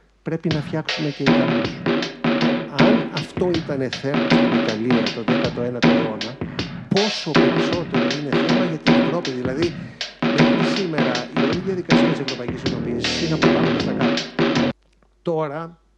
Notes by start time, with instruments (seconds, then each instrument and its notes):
0.51 kick, closed hi-hat
0.88 open hi-hat
1.26 snare, closed hi-hat
1.48 snare
1.65 kick, closed hi-hat
1.86 snare
2.03 closed hi-hat
2.25 snare
2.41 snare, closed hi-hat
2.79 snare, closed hi-hat
3.17 closed hi-hat
3.37 kick
3.54 kick, closed hi-hat
3.93 closed hi-hat
4.14 snare
4.30 snare, closed hi-hat
4.52 snare
4.69 closed hi-hat
4.91 snare
5.07 closed hi-hat
5.28 snare
5.44 kick, closed hi-hat
5.82 snare, closed hi-hat
6.21 closed hi-hat
6.41 kick
6.59 kick, closed hi-hat
6.96 open hi-hat
7.34 snare, closed hi-hat
7.56 snare
7.72 kick, closed hi-hat
7.94 snare
8.10 closed hi-hat
8.32 snare
8.49 snare, closed hi-hat
8.87 snare, closed hi-hat
9.25 closed hi-hat
9.45 kick
9.62 kick, closed hi-hat
10.01 closed hi-hat
10.23 snare
10.38 snare, closed hi-hat
10.60 snare
10.76 closed hi-hat
10.98 snare
11.15 closed hi-hat
11.36 snare
11.52 kick, closed hi-hat
11.90 snare, closed hi-hat
12.28 closed hi-hat
12.48 kick
12.66 detuned saw bass D#1, kick, closed hi-hat
13.04 open hi-hat
13.42 snare, closed hi-hat
13.64 snare
13.80 detuned saw bass G#1, kick, closed hi-hat
14.01 snare
14.18 closed hi-hat
14.39 snare
14.56 detuned saw bass F#1, snare, closed hi-hat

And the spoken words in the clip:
πρέπει να φτιάξουμε και Ιταλούς. Αν αυτό ήταν θέμα στην Ιταλία το 19ο αιώνα, πόσο περισσότερο είναι θέμα για την Ευρώπη. Δηλαδή, μέχρι σήμερα η όλη διαδικασία της Ευρωπαϊκής Ενωπήσης είναι από πάνω προς τα κάτω. Τώρα,